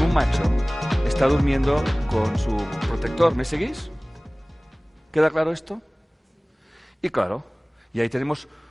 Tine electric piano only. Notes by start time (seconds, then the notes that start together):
0.44 A#3 C#4 F4 G#4 C5
0.92 A#3 C#4 F4 G#4 C5
1.77 A#3 D#4 F#4 G#4 C#5
1.87 F#4
2.35 A#3 D#4 F#4 G#4 C#5
2.82 A#3 D#4 F#4 G#4 C#5
3.67 A#3 D#4 F4 F#4 C#5
3.78 A#3
4.25 A#3 C#4 F4 G#4 C5
4.73 A#3 C#4 F4 G#4 C5
5.44 A#3 D#4 F#4 G#4 C#5
5.58 A#3 D#4 F#4 G#4 C#5
5.82 A#3 D#4 F#4 G#4 C#5